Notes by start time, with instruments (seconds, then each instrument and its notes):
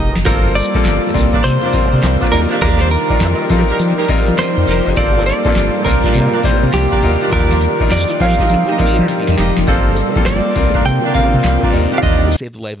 Already playing: analog synth bass F1, horn section D#4 G4 A#4 D#5
0.15 analog synth bass F#1, snare, closed hi-hat
0.26 analog synth bass G1, grand piano G3 A#3 C4 F4 A4, analog synth pad G3 A#3 F4, horn section C4 F4 A4 A#4 C5, clean electric guitar A#4, kick, closed hi-hat, tambourine
0.55 clean electric guitar D5, closed hi-hat, tambourine
0.74 grand piano G3 A#3 C4 F4 A4, kick, closed hi-hat
0.85 analog synth bass G1, snare, clap, closed hi-hat, tambourine
1.14 analog synth bass C2, analog synth pad C3 D5, grand piano G3 C4 D4 F4 A#4, kick, open hi-hat, tambourine
1.33 horn section D4 F4 A#4 D5, kick, closed hi-hat
1.44 analog synth bass C3, clean electric guitar C5, closed hi-hat, tambourine
1.62 horn section D4 F4 A#4 D5
1.73 analog synth bass C3, grand piano G3 C4 D4 F4 A#4, kick, closed hi-hat, tambourine
1.92 analog synth bass C3, closed hi-hat
2.02 analog synth bass C2, snare, clap, closed hi-hat, tambourine
2.21 horn section D4 F4 A#4 D5, kick
2.32 analog synth bass D#2, analog synth pad D#3 G4, grand piano G3 D4 D#4 F4 A#4, clean electric guitar A#4, open hi-hat
2.51 horn section D4 F4 G4 D5, closed hi-hat
2.61 analog synth bass D#2, horn section D4 F4 G4 D5, clean electric guitar A#4, kick, closed hi-hat, tambourine
2.81 clean electric guitar C5
2.91 clean electric guitar A#4, closed hi-hat, tambourine
3.10 grand piano G3 D4 D#4 F4 A#4, kick, closed hi-hat
3.20 analog synth bass F2, snare, clap, closed hi-hat, tambourine
3.49 analog synth pad F3 D#4 A#4, analog synth bass F3, grand piano G3 C4 D#4 F4 A4, kick, open hi-hat, tambourine
3.57 grand piano A#4
3.68 horn section A#3 D#4 G4 A#4, closed hi-hat
3.79 analog synth bass F3, closed hi-hat, tambourine
3.98 horn section A#3 D#4 G4 A#4
4.08 analog synth bass F3, grand piano G3 C4 D#4 F4 A#4, kick, closed hi-hat, tambourine
4.28 analog synth bass F3, closed hi-hat
4.38 clean electric guitar C5, snare, clap, closed hi-hat, tambourine
4.57 analog synth bass F2
4.67 analog synth bass F1, horn section A#3 D#4 G4 A#4, open hi-hat
4.86 analog synth bass F#1, closed hi-hat
4.96 analog synth bass G1, analog synth pad G3 A#3 F4, grand piano G3 A#3 C4 F4 A4, horn section C4 F4 A4 A#4 C5, clean electric guitar D5, kick, closed hi-hat, tambourine
5.26 clean electric guitar D5, closed hi-hat, tambourine
5.45 grand piano G3 A#3 C4 F4 A4, kick, closed hi-hat
5.55 analog synth bass G1, snare, clap, closed hi-hat, tambourine
5.84 analog synth bass C2, analog synth pad C3 D5, grand piano G3 C4 D4 F4 A#4, clean electric guitar A#4, kick, open hi-hat, tambourine
6.03 horn section D4 F4 A#4 D5, kick, closed hi-hat
6.14 analog synth bass C3, closed hi-hat, tambourine
6.33 horn section D4 F4 A#4 D5
6.43 analog synth bass C3, grand piano G3 C4 D4 E4 C5, kick, closed hi-hat, tambourine
6.51 grand piano F4
6.63 analog synth bass C3, closed hi-hat
6.73 analog synth bass C2, clean electric guitar G4, snare, clap, closed hi-hat, tambourine
6.91 horn section D4 F4 A#4 D5, kick
7.02 analog synth bass D#2, analog synth pad D#3 F4 G4, grand piano F#3 D4 D#4 F4 A#4, open hi-hat
7.09 grand piano G3
7.21 horn section D4 F4 G4 D5, closed hi-hat
7.31 analog synth bass D#2, horn section D4 F4 G4 D5, clean electric guitar A#4, kick, closed hi-hat, tambourine
7.51 snare
7.61 closed hi-hat, tambourine
7.80 grand piano G3 D4 D#4 F4 A#4, kick, closed hi-hat
7.90 analog synth bass F2, clean electric guitar D5, snare, clap, closed hi-hat, tambourine
8.20 analog synth bass F3, analog synth pad F3 D#4 A#4, grand piano G3 C4 D#4 F4 A#4, clean electric guitar F5, kick, open hi-hat, tambourine
8.39 horn section D#4 G4 A#4 D#5, kick, closed hi-hat
8.49 analog synth bass F3, closed hi-hat, tambourine
8.68 horn section D#4 G4 A#4 D#5
8.79 analog synth bass F3, grand piano G3 C4 D#4 F4 A#4, kick, closed hi-hat, tambourine
8.98 analog synth bass F3, closed hi-hat
9.08 snare, closed hi-hat
9.27 analog synth bass F2, snare
9.37 analog synth bass F1, horn section D#4 G4 A#4 D#5, snare, open hi-hat
9.57 analog synth bass F#1, snare, closed hi-hat
9.67 analog synth bass G1, grand piano G3 A#3 C4 F4 A4, analog synth pad G3 A#3 F4, horn section C4 F4 A4 A#4 C5, kick, closed hi-hat, tambourine
9.96 closed hi-hat, tambourine
10.15 grand piano G3 A#3 C4 F4 A4, kick, closed hi-hat
10.26 analog synth bass G1, clean electric guitar D5, snare, clap, closed hi-hat, tambourine
10.55 analog synth bass C2, analog synth pad C3 A#3 C4, grand piano G3 C4 D4 F4 A#4, kick, open hi-hat, tambourine
10.74 horn section D4 F4 A#4 D5, kick, closed hi-hat
10.85 analog synth bass C3, clean electric guitar G5, closed hi-hat, tambourine
11.04 horn section D4 F4 A#4 D5
11.14 analog synth bass C3, grand piano G3 C4 D4 F4 A#4, clean electric guitar F5, kick, closed hi-hat, tambourine
11.33 analog synth bass C3, closed hi-hat
11.43 analog synth bass C2, snare, clap, closed hi-hat, tambourine
11.62 horn section D4 F4 A#4 D5, kick
11.73 analog synth bass D#2, analog synth pad D#3 G4, grand piano G3 D4 D#4 F4 A#4, open hi-hat
11.92 horn section D4 F4 G4 D5, closed hi-hat
11.98 horn section F4, clean electric guitar F5
12.02 analog synth bass D#2, horn section D4 G4 D5, clean electric guitar D#5, kick, closed hi-hat, tambourine
12.32 closed hi-hat, tambourine